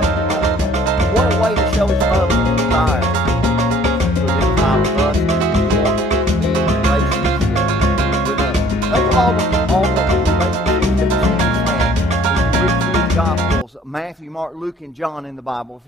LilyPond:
<<
  \new Staff \with { instrumentName = "Cavaquinho" } { \time 4/4 \key f \minor \tempo 4 = 106 <ees' a' c'' f''>8 <ees' a' c'' f''>16 <ees' a' c'' f''>16 r16 <a' c'' f''>16 <ees' a' c'' f''>16 <a' c'' f''>16 <ees' a' c'' f''>16 <a' c'' f''>16 <ees' a' c'' f''>16 <ees' a' c'' f''>16 r8 <ees' a' c'' f''>16 <a' c'' f''>16 | <aes' des'' f'' bes''>8 <aes' des'' f'' bes''>16 <aes' des'' f'' bes''>16 r16 <des'' f'' bes''>16 <aes' des'' f'' bes''>16 <des'' f'' bes''>16 <aes' des'' f'' bes''>16 <des'' f'' bes''>16 <aes' des'' f'' bes''>16 <aes' des'' f'' bes''>16 r8 <aes' des'' f'' bes''>16 <des'' f'' bes''>16 | <ges' aes' c'' e''>8 <ges' aes' c'' e''>16 <ges' aes' c'' e''>16 r16 <aes' c'' e''>16 <ges' aes' c'' e''>16 <aes' c'' e''>16 <ges' aes' c'' e''>16 <aes' c'' e''>16 <ges' aes' c'' e''>16 <ges' aes' c'' e''>16 r8 <ges' aes' c'' e''>16 <aes' c'' e''>16 | <f' c'' des'' f''>8 <f' c'' des'' f''>16 <f' c'' des'' f''>16 r16 <c'' des'' f''>16 <f' c'' des'' f''>16 <c'' des'' f''>16 <f' c'' des'' f''>16 <c'' des'' f''>16 <f' c'' des'' f''>16 <f' c'' des'' f''>16 r8 <f' c'' des'' f''>16 <c'' des'' f''>16 |
<ees' a' c'' f''>8 <ees' a' c'' f''>16 <ees' a' c'' f''>16 r16 <a' c'' f''>16 <ees' a' c'' f''>16 <a' c'' f''>16 <ees' a' c'' f''>16 <a' c'' f''>16 <ees' a' c'' f''>16 <ees' a' c'' f''>16 r8 <ees' a' c'' f''>16 <a' c'' f''>16 | <bes' des'' f'' aes''>8 <bes' des'' f'' aes''>16 <bes' des'' f'' aes''>16 r16 <des'' f'' aes''>16 <bes' des'' f'' aes''>16 <des'' f'' aes''>16 <bes' des'' f'' aes''>16 <des'' f'' aes''>16 <bes' des'' f'' aes''>16 <bes' des'' f'' aes''>16 r8 <bes' des'' f'' aes''>16 <des'' f'' aes''>16 | }
  \new Staff \with { instrumentName = "Nylon-string guitar" } { \time 4/4 \key f \minor << { <ees' a' des''>16 <ees' a' des''>8. <ees' a' des''>8 r16 <ees' a' des''>16 <ees' a' des''>8 r16 <ees' a' des''>8 <ees' a' des''>8 <des' aes' c''>16~ | <des' aes' c''>16 <des' aes' c''>8. <des' aes' c''>8 r16 <des' aes' c''>16 <des' aes' c''>8. <des' aes' c''>8 <des' aes' c''>8 <e' ges' c''>16~ | <e' ges' c''>16 <e' ges' c''>8. <e' ges' c''>8. <e' ges' c''>16 <e' ges' c''>8. <e' ges' c''>8 <e' ges' c''>8 <aes c' f'>16~ | <aes c' f'>16 <aes c' f'>8. <aes c' f'>8. <aes c' f'>16 <aes c' f'>8. <aes c' f'>8 <aes c' f'>8 <a ees' ges'>16~ |
<a ees' ges'>16 <a ees' ges'>8. <a ees' ges'>8. <a ees' ges'>16 <a ees' ges'>8 r16 <a ees' ges'>8 <a ees' ges'>8 <f aes des'>16~ | <f aes des'>16 <f aes des'>8. <f aes des'>8. <f aes des'>16 <f aes des'>8. <f aes des'>8 <f aes des'>8 <f bes des'>16 | } \\ { f4 c4 f4 c4 | bes4 f4 bes4 f4 | aes4 aes4 aes4 aes4 | des4 aes,4 des4 aes,4 |
f4 c4 f4 c4 | bes,4 f,4 bes,4 f,4 | } >> }
  \new Staff \with { instrumentName = "Upright bass" } { \clef bass \time 4/4 \key f \minor f,8 r16 f,16 c,8. f,16 f,8 r8 c,8. f,16 | bes,,8 r16 bes,,16 f,8. bes,,16 bes,,8 r8 f,8. bes,,16 | aes,,8 r16 aes,,16 e,8. aes,,16 aes,,8 r8 e,8. aes,,16 | des,8 r16 des,16 aes,,8. des,16 des,8 r8 aes,,8. des,16 |
f,8 r16 f,16 c,8. f,16 f,8 r8 c,8. c,16 | bes,,8 r16 bes,,16 f,8. bes,,16 bes,,8 r8 f,8. aes,,16 | }
  \new DrumStaff \with { instrumentName = "Drums" } \drummode { \time 4/4 <hh bd ss>8 <hh ss>16 <bd ss>16 <hh bd>16 ss16 hh16 <bd ss>16 <hh bd>16 <hh ss>16 hh16 <bd ss>16 <hh bd ss>16 hh16 hh16 <bd ss>16 | <hh bd ss>16 hh16 <hh ss>16 <bd ss>16 <hh bd>16 ss16 hh16 <hh bd ss>16 <hh bd>16 ss16 hh16 <bd ss>16 <hh bd ss>16 hh16 hh16 <bd ss>16 | <hh bd ss>8 <hh ss>16 <bd ss>16 <hh bd>16 ss16 hh16 <bd ss>16 <hh bd>16 <hh ss>16 hh16 <bd ss>16 <hh bd ss>16 hh16 hh16 <bd ss>16 | <hh bd ss>16 hh16 <hh ss>16 <bd ss>16 <hh bd>16 ss16 hh16 <hh bd ss>16 <hh bd>16 ss16 hh16 <bd ss>16 <hh bd ss>16 hh16 hh16 <bd ss>16 |
<hh bd ss>8 <hh ss>16 <bd ss>16 <hh bd>16 ss16 hh16 <bd ss>16 <hh bd>16 <hh ss>16 hh16 <bd ss>16 <hh bd ss>16 hh16 hh16 <bd ss>16 | <hh bd ss>16 hh16 <hh ss>16 <bd ss>16 <hh bd>16 ss16 hh16 <hh bd ss>16 <hh bd>16 ss16 hh16 <bd ss>16 <hh bd ss>16 hh16 hh16 <bd ss>16 | }
>>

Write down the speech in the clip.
Uh, what a way to show his love and his desire uh, to identify with us and to want to be in relationship with us. Think of all the all the relationships that Jesus had if you read through the Gospels, Matthew, Mark, Luke, and John in the Bible, if